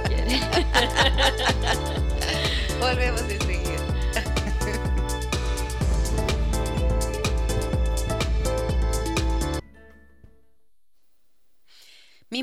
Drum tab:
CC |----------------|----------------|----------------|x---------------|
HH |-xox--ox-xox-xox|-xox--ox-xox-xox|-xox-xox-xox-xox|-xox--ox-xox-xox|
SH |x-xxx-xxx-xxx-xx|x-xxx-xxx-xxx-xx|x-xxx-xxx-xxx-xx|x-xxx-xxx-xxx-xx|
SD |----o-------o---|----o-------o---|----o-------o---|----o-------o---|
BD |o---o---o---o---|o---o---o---o---|o--oo---o---o---|o---o---o---o---|

CC |----------------|
HH |-xox--ox-xox-xox|
SH |x-xxx-xxx-xxx-xx|
SD |----o-------o---|
BD |o---o---o---o---|